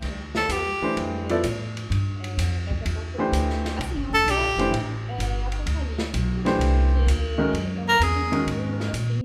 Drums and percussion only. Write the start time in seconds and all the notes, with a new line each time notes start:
0.02 ride
0.35 snare
0.49 hi-hat pedal, ride
0.97 ride
1.29 ride
1.44 hi-hat pedal, ride
1.77 ride
1.92 ride
2.24 ride
2.39 hi-hat pedal, ride
2.71 kick
2.86 ride
3.33 hi-hat pedal, ride
3.50 snare
3.65 snare, ride
3.81 ride
4.28 hi-hat pedal, ride
4.59 ride
4.74 ride
5.20 hi-hat pedal, ride
5.52 ride
5.67 ride
5.98 snare
6.14 hi-hat pedal, ride
6.46 snare, ride
6.61 ride
7.08 hi-hat pedal, ride
7.55 ride
8.01 hi-hat pedal, ride
8.33 ride
8.48 ride
8.80 snare
8.94 hi-hat pedal, ride